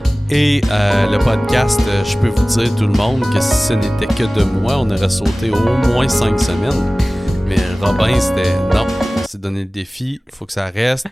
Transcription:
<<
  \new Staff \with { instrumentName = "Grand piano" } { \time 4/4 \key fis \mixolydian \tempo 4 = 104 r4. b'16 <cis' cis''>16 <ais ais'>8 <gis gis'>4 r8 | r4. <b b'>16 <cis' cis''>16 <dis' dis''>4 <cis' cis''>8. r16 | r4. <b b'>16 <cis' cis''>16 ais'8 <gis gis'>4 r8 | r4. <b b'>16 <cis' cis''>16 <cis' cis''>4 <ais cis' ais' cis''>8 <cis' cis''>8 | }
  \new Staff \with { instrumentName = "Grand piano" } { \time 4/4 \key fis \mixolydian r4. <gis ais b>8 r2 | <gis ais b>4. r2 <fis ais cis'>8~ | <fis ais cis'>4 r4 <fis ais cis'>8 r4 <fis ais cis'>8~ | <fis ais cis'>4 r8 <fis ais cis'>8 r2 | }
  \new Staff \with { instrumentName = "Upright bass" } { \clef bass \time 4/4 \key fis \mixolydian gis,,8 gis,,8 gis,,8 gis,,8 gis,,8 gis,,8 gis,,8 g,,8 | gis,,8 gis,,8 gis,,8 gis,,8 gis,,8 gis,,8 gis,,8 fis,,8~ | fis,,8 fis,,8 fis,,8 fis,,8 fis,,8 fis,,8 fis,,8 eis,,8 | fis,,8 fis,,8 fis,,8 fis,,8 fis,,8 fis,,8 fis,,8 d,8 | }
  \new DrumStaff \with { instrumentName = "Drums" } \drummode { \time 4/4 <hh bd>8 hh8 <hh bd sn>8 hh8 <hh bd>8 hh8 <hh bd sn>8 hh8 | <hh bd>8 hh8 <hh bd sn>8 hh8 <hh bd>8 hh8 <hh bd sn>8 <hh bd>8 | hh8 hh8 <hh bd sn>8 hh8 <hh bd>8 hh8 <hh bd sn>8 hh8 | <hh bd>8 <hh tomfh>8 <hh bd sn>8 hh16 tomfh16 <hh bd>8 hh8 <bd sn>16 sn16 sn16 sn16 | }
>>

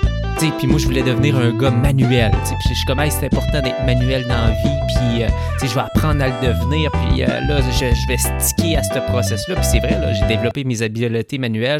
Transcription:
<<
  \new Staff \with { instrumentName = "Lead electric guitar" } { \time 4/4 \key e \minor \tempo 4 = 91 d''16 g'16 e'2 r8 g''8 a''8~ | a''4 e''4 d''8 e''4.~ | e''8 r2 r8 g''8 a''8~ | a''4 e''4 d''8 e''4. | }
  \new Staff \with { instrumentName = "Harmonica" } { \time 4/4 \key e \minor r1 | r1 | b'16 d''8 e''16 d''8 e''8 b'8. r4 r16 | r1 | }
  \new Staff \with { instrumentName = "Clean electric guitar" } { \time 4/4 \key e \minor r8 <e a c' g'>8 r8 <e a c' g'>8 r8 <e a c' g'>8 r8 <e a c' g'>8 | r8 <b d' g'>8 r8 <b d' g'>8 r8 <b d' g'>8 r8 <b d' g'>8 | r8 <b d' g'>8 r8 <b d' g'>8 r8 <b d' g'>8 r8 <b d' g'>8 | r8 <g b e' g'>8 r8 <g b e' g'>8 r8 <g b e' g'>8 r8 <g b e' g'>8 | }
  \new Staff \with { instrumentName = "Fingered electric bass" } { \clef bass \time 4/4 \key e \minor a,,8 r8 c,8 r16 a,8. a,8 r16 fis,,8. | e,,4 b,,8 r16 b,,8 r16 e,,8. b,,8. | e,,8 r8 g,,8 r16 e,8. e,8 r16 b,,8. | c,4 g,8 r16 g,8 r16 c,8. g,8. | }
  \new DrumStaff \with { instrumentName = "Drums" } \drummode { \time 4/4 <hh bd>8 hh16 hh16 <hh sn>16 bd16 hh8 hh8 hh16 <hh bd>16 <hh sn>8 <hho bd>16 hh16 | <hh bd>8 hh8 <hh sn>16 bd16 hh8 hh16 hh16 hh16 <hh bd>16 <hh sn>16 hh16 <hho bd>16 hh16 | <hh bd>8 hh16 hh16 <hh sn>16 bd16 hho8 hh8 <hh sn>16 <hh bd>16 <hh sn>8 <hho bd>16 <hh bd>16 | <hh bd>8 hh8 <hh sn>16 bd16 <hh sn>8 hh16 hh16 hh16 <hh bd>16 <hh sn>16 hh16 <hho bd>16 hh16 | }
>>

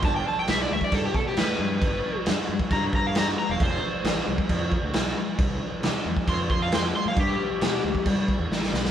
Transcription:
<<
  \new Staff \with { instrumentName = "Electric slide guitar" } { \time 4/4 \key g \mixolydian \tempo 4 = 134 a''16 g''16 a''16 g''16 e''16 d''16 e''16 d''16 a'16 g'16 a'16 g'16 b'4~ | b'4 r4 bes''16 r16 bes''16 f''16 bes''16 r16 bes''16 f''16 | c''2 r2 | r2 c'''16 r16 c'''16 f''16 c'''16 r16 c'''16 f''16 |
g'2 r2 | }
  \new Staff \with { instrumentName = "Fingered electric bass" } { \clef bass \time 4/4 \key g \mixolydian g,,8 r8 b,,8 d,16 r16 g,8 b,8 a,8 g,8 | g,,8 r8 g,16 r16 g,16 r16 g,4.~ g,16 e,,16 | f,,8 r8 a,,8 c,16 r16 f,8. d,16 b,,8 r8 | c,8 r8 c16 r16 e,16 r16 f,4.~ f,16 a,16 |
g,8 r8 b,8 d,16 r16 g8. e,16 a,,8 b,,8 | }
  \new DrumStaff \with { instrumentName = "Drums" } \drummode { \time 4/4 <cymc bd>4 <cymc sn>8. bd16 <cymc bd>8 bd8 <cymc sn>4 | <cymc bd>4 <cymc sn>8. bd16 <cymc bd>8 bd8 <cymc sn>4 | <cymc bd>4 <cymc sn>8. bd16 <cymc bd>8 bd8 <cymc sn>4 | <cymc bd>4 <cymc sn>8. bd16 <cymc bd>8 bd8 <cymc sn>4 |
<cymc bd>4 <cymc sn>8. bd16 <cymc bd>8 bd8 sn16 sn16 sn16 sn16 | }
>>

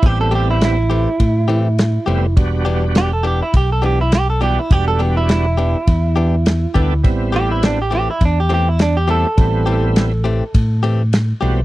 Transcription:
<<
  \new Staff \with { instrumentName = "Clean electric guitar" } { \time 4/4 \key a \dorian \tempo 4 = 103 g'16 a'16 g'16 e'16 e'2. | r4 g'16 a'16 g'16 e'16 g'16 a'16 g'16 e'16 g'16 a'16 g'16 e'16 | g'16 a'16 g'16 e'16 e'2. | r8 g'16 e'16 d'16 g'16 g'16 e'16 d'16 g'16 g'16 e'16 d'16 g'16 a'8~ |
a'2~ a'8 r4. | }
  \new Staff \with { instrumentName = "Clean electric guitar" } { \time 4/4 \key a \dorian r8 <e a c' g'>8 r8 <e a c' g'>8 r8 <e a c' g'>8 r8 <e a c' g'>8 | r8 <e b d' g'>8 r8 <e b d' g'>8 r8 <e b d' g'>8 r8 <e b d' g'>8 | r8 <e b d' g'>8 r8 <e b d' g'>8 r8 <e b d' g'>8 r8 <e b d' g'>8 | r8 <e a c' g'>8 r8 <e a c' g'>8 r8 <e a c' g'>8 r8 <e a c' g'>8 |
r8 <e a c' g'>8 r8 <e a c' g'>8 r8 <e a c' g'>8 r8 <e a c' g'>8 | }
  \new Staff \with { instrumentName = "Tonewheel organ" } { \time 4/4 \key a \dorian <g b c' e'>4. r2 <g b c' e'>8 | <g b d' fis'>4. r2 <g b d' fis'>8 | <g b d' fis'>4. r2 <g b d' a'>8 | <g b c' e'>4. r2 <g b c' e'>8 |
<g b c' e'>4. r2 <g b c' fis'>8 | }
  \new Staff \with { instrumentName = "Fingered electric bass" } { \clef bass \time 4/4 \key a \dorian a,,2 a,4. f,,8 | e,,2 b,,2 | e,,2 e,4. d,8 | a,,2 e,2 |
a,,2 a,4. b,,8 | }
  \new DrumStaff \with { instrumentName = "Drums" } \drummode { \time 4/4 <bd cymr>8 cymr8 <cymr sn>8 cymr8 <bd cymr>8 cymr8 <cymr sn>8 cymr8 | <bd cymr>8 cymr8 <cymr sn>8 cymr8 <bd cymr>8 cymr8 <cymr sn>8 cymr8 | <bd cymr>8 cymr8 <cymr sn>8 cymr8 <bd cymr>8 cymr8 <cymr sn>8 <bd cymr>8 | <bd cymr>8 cymr8 <cymr sn>8 cymr8 <bd cymr>8 cymr8 <cymr sn>8 cymr8 |
<bd cymr>8 cymr8 <cymr sn>8 cymr8 <bd cymr>8 cymr8 <cymr sn>8 cymr8 | }
>>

